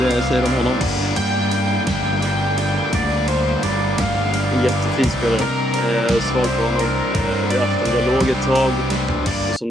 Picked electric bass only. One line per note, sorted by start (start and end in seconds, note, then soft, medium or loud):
0.00 0.66 C2 medium
0.81 1.11 G1 medium
1.17 1.77 G2 medium
1.87 2.77 G1 loud
2.92 3.53 D2 loud
3.63 3.93 G1 medium
3.99 4.89 G1 medium
5.04 5.34 C2 loud
5.40 6.00 C3 medium
6.09 6.99 C2 loud
7.15 7.75 G2 loud
7.85 8.15 C2 medium
8.20 9.11 C2 loud
9.25 9.56 G1 loud